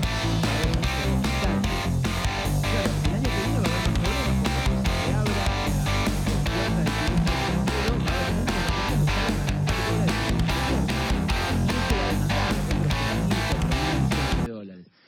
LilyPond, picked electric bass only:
\new Staff \with { instrumentName = "Picked electric bass" } { \clef bass \time 4/4 \key a \minor \tempo 4 = 149 a,,8 a,,8 a,,8 b,,8 c,8 c,8 c,8 g,8 | f,,8 f,,8 f,,8 g,,8 g,,8 g,,8 g,,8 g,,8 | a,,8 a,,8 a,,8 a,,8 c,8 c,8 c,8 c,8 | f,,8 f,,8 fis,,8 g,,8 g,,8 g,,8 g,,8 gis,,8 |
a,,8 a,,8 a,,8 a,,8 c,8 c,8 c,8 c,8 | f,,8 f,,8 f,,8 g,,8 g,,8 g,,8 g,,8 g,,8 | a,,8 a,,8 a,,8 b,,8 c,8 c,8 c,8 e,8 | f,,8 f,,8 f,,8 g,,8 g,,8 g,,8 g,,8 g,,8 |
a,,8 a,,8 a,,8 d,8 c,8 c,8 c,8 e,8 | }